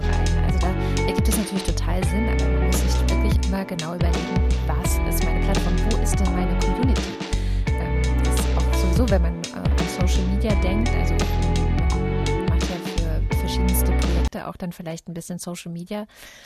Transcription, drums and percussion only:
0.13 closed hi-hat medium
0.26 closed hi-hat medium
0.49 kick loud
0.61 closed hi-hat medium
0.97 closed hi-hat medium
1.18 kick loud
1.31 cross-stick medium
1.31 snare loud
1.31 closed hi-hat medium
1.56 snare soft
1.68 closed hi-hat medium
2.03 kick loud
2.03 closed hi-hat medium
2.39 closed hi-hat medium
2.72 cross-stick loud
2.72 snare loud
2.72 closed hi-hat loud
2.95 closed hi-hat medium
3.09 closed hi-hat medium
3.32 kick loud
3.43 closed hi-hat medium
3.79 closed hi-hat medium
4.01 kick loud
4.14 cross-stick medium
4.14 snare loud
4.14 closed hi-hat medium
4.36 kick medium
4.51 snare soft
4.51 closed hi-hat medium
4.85 kick loud
4.85 closed hi-hat loud
5.21 closed hi-hat medium
5.55 cross-stick loud
5.55 snare loud
5.55 closed hi-hat loud
5.78 closed hi-hat medium
5.91 closed hi-hat medium
6.14 kick loud
6.25 closed hi-hat medium
6.62 closed hi-hat medium
6.83 kick loud
6.96 cross-stick medium
6.96 snare loud
6.96 closed hi-hat medium
7.20 snare soft
7.33 closed hi-hat medium
7.67 kick loud
7.67 closed hi-hat medium
8.04 closed hi-hat medium
8.25 closed hi-hat medium
8.37 cross-stick loud
8.37 snare loud
8.37 closed hi-hat loud
8.60 closed hi-hat medium
8.73 open hi-hat medium
8.96 kick medium
9.08 kick medium
9.08 closed hi-hat medium
9.44 closed hi-hat medium
9.65 kick loud
9.78 cross-stick medium
9.78 snare loud
9.78 closed hi-hat medium
10.01 kick medium
10.15 snare soft
10.15 closed hi-hat medium
10.50 kick loud
10.50 closed hi-hat medium
10.86 closed hi-hat medium
11.19 cross-stick loud
11.19 snare loud
11.19 closed hi-hat loud
11.42 closed hi-hat medium
11.56 closed hi-hat medium
11.79 kick medium
11.90 closed hi-hat medium
12.26 closed hi-hat medium
12.48 kick loud
12.61 cross-stick medium
12.61 snare loud
12.61 closed hi-hat medium
12.85 snare soft
12.98 closed hi-hat medium
13.32 kick loud
13.32 closed hi-hat loud
13.69 closed hi-hat medium
14.02 cross-stick loud
14.02 snare loud
14.02 closed hi-hat loud

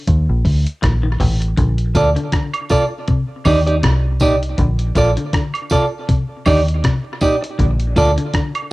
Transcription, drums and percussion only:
0.07 kick loud
0.07 closed hi-hat medium
0.45 kick loud
0.45 open hi-hat soft
0.67 closed hi-hat medium
0.83 kick loud
0.83 cross-stick loud
0.83 closed hi-hat medium
1.20 kick medium
1.20 open hi-hat medium
1.42 closed hi-hat medium
1.57 kick loud
1.57 closed hi-hat medium
1.78 closed hi-hat soft
1.95 kick medium
1.95 closed hi-hat medium
1.95 tambourine soft
2.16 closed hi-hat medium
2.32 kick loud
2.32 cross-stick loud
2.32 closed hi-hat medium
2.53 closed hi-hat soft
2.53 high woodblock medium
2.69 kick medium
2.69 closed hi-hat medium
2.69 tambourine medium
3.08 kick loud
3.08 closed hi-hat medium
3.45 kick medium
3.45 open hi-hat soft
3.45 tambourine medium
3.45 high woodblock medium
3.67 closed hi-hat medium
3.83 kick loud
3.83 cross-stick loud
3.83 closed hi-hat loud
4.20 kick medium
4.20 closed hi-hat medium
4.20 tambourine medium
4.43 closed hi-hat medium
4.58 kick loud
4.58 closed hi-hat medium
4.79 closed hi-hat medium
4.95 kick medium
4.95 closed hi-hat medium
4.95 tambourine medium
5.17 closed hi-hat medium
5.33 kick loud
5.33 cross-stick loud
5.33 closed hi-hat loud
5.54 closed hi-hat soft
5.54 high woodblock medium
5.70 kick medium
5.70 closed hi-hat medium
5.70 tambourine medium
6.09 kick loud
6.09 closed hi-hat medium
6.46 kick medium
6.46 open hi-hat soft
6.46 tambourine medium
6.46 high woodblock medium
6.68 closed hi-hat medium
6.84 kick loud
6.84 cross-stick loud
6.84 closed hi-hat loud
7.21 kick medium
7.21 closed hi-hat medium
7.21 tambourine medium
7.44 closed hi-hat medium
7.59 kick loud
7.59 closed hi-hat medium
7.80 closed hi-hat soft
7.96 kick medium
7.96 closed hi-hat medium
7.96 tambourine medium
8.18 closed hi-hat medium
8.34 kick loud
8.34 cross-stick loud
8.34 closed hi-hat medium
8.55 closed hi-hat soft
8.55 high woodblock medium

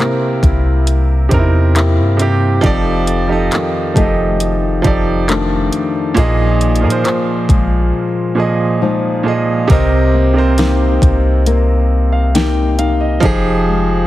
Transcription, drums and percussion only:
0.00 clap loud
0.43 kick loud
0.43 closed hi-hat medium
0.87 closed hi-hat medium
1.31 kick medium
1.31 closed hi-hat medium
1.76 clap loud
1.76 closed hi-hat medium
2.19 closed hi-hat medium
2.64 kick loud
2.64 closed hi-hat medium
3.07 closed hi-hat medium
3.52 clap loud
3.52 closed hi-hat medium
3.96 kick loud
3.96 closed hi-hat medium
4.40 closed hi-hat medium
4.84 kick medium
4.84 closed hi-hat medium
5.29 clap loud
5.29 closed hi-hat medium
5.73 closed hi-hat medium
6.17 closed hi-hat medium
6.61 closed hi-hat medium
6.76 closed hi-hat medium
6.90 closed hi-hat medium
7.05 clap loud
7.05 closed hi-hat medium
7.49 kick loud
7.49 closed hi-hat medium
9.70 kick loud
9.70 closed hi-hat medium
10.58 snare loud
10.58 closed hi-hat medium
11.02 kick loud
11.02 closed hi-hat medium
11.46 closed hi-hat medium
12.35 snare loud
12.35 closed hi-hat medium
12.79 closed hi-hat medium
13.23 kick loud
13.23 closed hi-hat medium

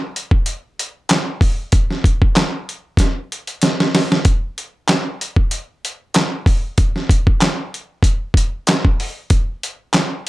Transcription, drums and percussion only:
0.16 closed hi-hat medium
0.31 kick medium
0.46 closed hi-hat medium
0.79 closed hi-hat medium
1.09 snare loud
1.09 clap loud
1.09 closed hi-hat loud
1.41 kick loud
1.41 open hi-hat medium
1.72 kick loud
1.72 closed hi-hat medium
1.91 snare soft
2.04 kick loud
2.04 closed hi-hat medium
2.22 kick medium
2.36 snare loud
2.36 clap medium
2.36 closed hi-hat medium
2.69 closed hi-hat medium
2.97 kick medium
2.97 snare medium
2.97 closed hi-hat medium
3.32 closed hi-hat medium
3.47 closed hi-hat soft
3.62 snare medium
3.62 closed hi-hat medium
3.80 snare medium
3.95 snare loud
3.95 open hi-hat medium
4.12 snare medium
4.25 kick loud
4.25 closed hi-hat medium
4.58 closed hi-hat medium
4.88 snare loud
4.88 clap loud
4.88 closed hi-hat medium
5.21 closed hi-hat medium
5.36 kick medium
5.51 closed hi-hat medium
5.85 closed hi-hat medium
6.14 snare loud
6.14 clap loud
6.14 closed hi-hat loud
6.46 kick loud
6.46 open hi-hat medium
6.78 kick loud
6.78 closed hi-hat medium
6.96 snare soft
7.09 kick loud
7.09 closed hi-hat medium
7.27 kick loud
7.41 snare loud
7.41 clap medium
7.41 closed hi-hat medium
7.74 closed hi-hat medium
8.03 kick medium
8.03 closed hi-hat medium
8.34 kick medium
8.34 closed hi-hat medium
8.67 snare loud
8.67 clap loud
8.67 closed hi-hat loud
8.85 kick loud
9.00 open hi-hat medium
9.30 kick loud
9.30 closed hi-hat medium
9.63 closed hi-hat medium
9.93 snare loud
9.93 clap medium
9.93 closed hi-hat medium

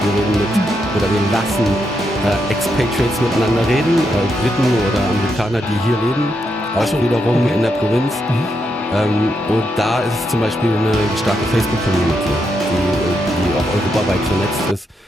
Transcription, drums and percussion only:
0.01 snare loud
0.01 crash medium
0.18 kick medium
0.18 crash medium
0.34 kick loud
0.34 crash medium
0.51 crash medium
0.67 snare loud
0.67 crash medium
0.83 kick loud
0.83 crash medium
0.99 kick loud
0.99 crash medium
1.17 crash medium
1.33 snare loud
1.33 crash medium
1.49 kick medium
1.49 crash medium
1.66 kick loud
1.66 crash loud
1.83 crash medium
1.99 snare loud
1.99 crash medium
2.15 kick medium
2.15 crash medium
2.32 kick loud
2.32 crash loud
2.49 crash medium
2.65 snare loud
2.65 crash medium
2.82 kick medium
2.82 crash medium
2.98 kick loud
2.98 crash medium
3.16 crash medium
3.31 snare loud
3.31 crash medium
3.48 kick medium
3.48 crash medium
3.64 kick loud
3.64 crash medium
3.81 crash medium
3.97 snare loud
3.97 crash medium
4.13 kick medium
4.13 crash medium
4.29 kick loud
4.29 crash loud
4.46 crash medium
4.63 snare loud
4.63 crash medium
4.79 kick medium
4.79 crash medium
4.96 kick loud
4.96 crash loud
5.13 crash medium
5.29 kick loud
5.29 crash loud
10.94 kick loud
10.94 crash loud
11.11 crash medium
11.27 snare loud
11.27 crash medium
11.43 kick loud
11.43 crash medium
11.60 kick loud
11.60 crash medium
11.77 crash medium
11.93 snare loud
11.93 crash medium
12.10 kick loud
12.10 crash medium
12.26 kick loud
12.26 crash loud
12.44 crash medium
12.60 snare loud
12.60 crash medium
12.77 kick medium
12.77 crash medium
12.93 kick loud
12.93 crash loud
13.10 crash medium
13.27 snare loud
13.27 crash medium
13.43 kick medium
13.43 crash medium
13.60 kick loud
13.60 crash loud
13.77 crash medium
13.93 snare loud
13.93 crash medium
14.09 kick loud
14.09 crash medium
14.26 kick loud
14.26 crash medium
14.44 crash medium
14.59 snare loud
14.59 crash medium

